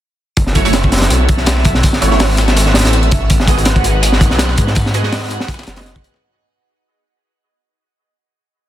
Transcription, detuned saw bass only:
0.37 F#1
1.10 B1
2.02 G#1
2.85 A1
3.12 G#1
4.31 B1
4.58 G#2
5.67 F#1

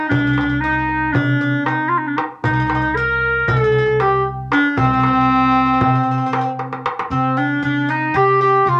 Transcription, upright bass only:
0.11 C2
1.14 C3
2.44 C2
3.48 C2
4.77 C2
5.81 C3
7.10 C3
7.63 C3
8.14 C3
8.66 C3

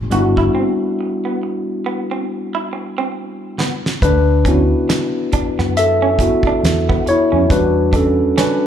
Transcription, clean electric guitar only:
0.12 F#4
0.38 E4
0.55 C4
1.01 muted clean electric guitar stroke
1.25 B3
1.43 muted clean electric guitar stroke
1.86 B3
2.11 C4
2.55 E4
2.73 muted clean electric guitar stroke
2.98 C4
3.59 B3
4.02 A3
4.46 C#4
4.89 muted clean electric guitar stroke
5.33 D4
5.59 B3
6.02 C#4
6.20 muted clean electric guitar stroke
6.47 D4
6.89 B3
7.06 muted clean electric guitar stroke
7.32 C#4
7.93 D4
8.38 C#4

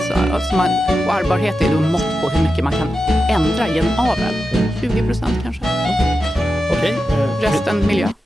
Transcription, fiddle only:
0.00 D5
0.36 E5
0.50 F#5
0.88 D5
1.24 C#5
1.47 C#5
1.83 E5
2.72 E5
2.94 F#5
3.32 E5
3.68 D5
3.82 E5
4.05 D#5
5.64 E5
5.85 F#5
6.22 E5
6.37 D5
6.96 C#5

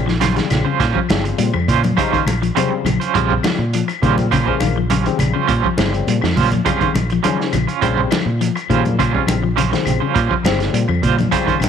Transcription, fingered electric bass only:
Already playing: A#1
0.51 A#1
0.80 A#2
1.09 G1
1.39 A#2
1.54 F2
1.68 A#2
2.26 A#1
2.85 A#1
3.15 A#1
3.59 A#2
4.02 A#2
4.61 A#1
5.21 A#1
5.49 A#2
5.78 G1
6.07 A#2
6.23 F2
6.37 A#2
6.95 A#1
7.53 A#1
7.82 A#1
8.26 A#2
8.70 A#2
9.27 A#1
9.86 A#1
10.16 A#2
10.44 G1
10.73 A#2
10.89 F2
11.03 A#2
11.61 A#1

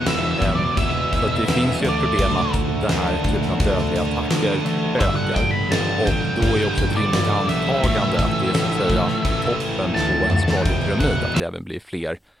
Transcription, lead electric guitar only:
0.07 E5
0.31 E5
0.55 D5
0.78 E5
1.51 E5
1.89 D5
5.00 E5
5.16 F#5
5.34 G5
5.51 B5
5.71 A5
6.06 G5
6.96 D5
7.49 E5
9.94 A5
10.57 F#5
10.62 G5
11.00 F#5
11.34 E5

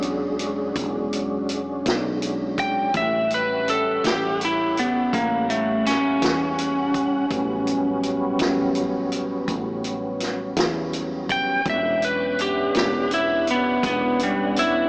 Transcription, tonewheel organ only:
Already playing: F#3 G#3 C#4 D4
2.93 G3 C#4 F#5
7.30 F#3 G3 B3 C#4
11.65 B3 C#4 D4 F#5

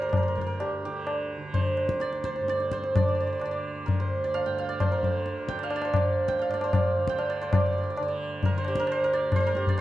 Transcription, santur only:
Already playing: G4 C5 D5
0.02 A#4
0.09 A#4
0.17 A#4
0.23 A#4
0.28 A#4
0.35 A#4
0.41 A#4
0.47 A#4
0.60 G4
0.85 G4
1.54 C5
2.01 D5
2.25 C5
2.49 D5
2.73 C5
2.97 D5
3.03 D5
3.08 D5
3.15 D5
3.20 D5
3.27 D5
3.33 D5
3.39 D5
3.45 D5
3.51 D5
3.86 A#4
4.00 C5
4.24 D5
4.34 F5
4.46 G5
4.58 F5
4.69 D5
4.80 C5
4.92 A#4
5.04 D5
5.49 G5
5.63 F5
5.76 D5
5.85 C5
5.96 D5
6.28 G5
6.42 F5
6.54 D5
6.64 C5
6.75 D5
7.09 G5
7.18 F5
7.30 D5
7.42 C5
7.54 D5
7.60 D5
7.66 D5
7.73 D5
7.78 D5
7.84 D5
7.90 D5
7.96 D5
8.03 D5
8.08 D5
8.45 A#4
8.58 C5
8.68 G4
8.80 A#4
8.92 C5
9.04 A#4
9.13 D5
9.36 C5
9.40 C5
9.47 A#4
9.57 G4
9.69 D5

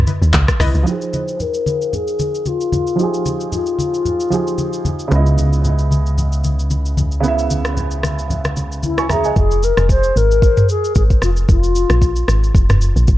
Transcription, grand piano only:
0.83 F3 D#4
0.88 G#4 G5
2.96 F3 D#4
3.01 G4 G#4
4.30 F3 D#4 G4 G#4
5.08 C#3 B3
5.13 E4 D#5
7.20 C#3 B3
7.25 E4 E5
8.98 G#5 C#6
9.10 E5 A#5
9.25 D#5 G#5

